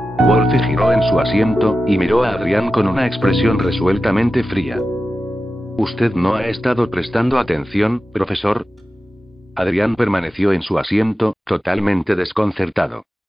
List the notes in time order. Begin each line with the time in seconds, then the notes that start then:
Already playing: B1 F#4 B4 G#5
0.19 B1 F#5
0.81 E5
1.56 F#4 A4
3.22 B1 F#2 B4
4.75 F#4 B4
4.79 C#5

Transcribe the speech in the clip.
Wolfe giró en su asiento, y miró a Adrián con una expresión resueltamente fría. ¿Usted no ha estado prestando atención, profesor? Adrián permaneció en su asiento, totalmente desconcertado.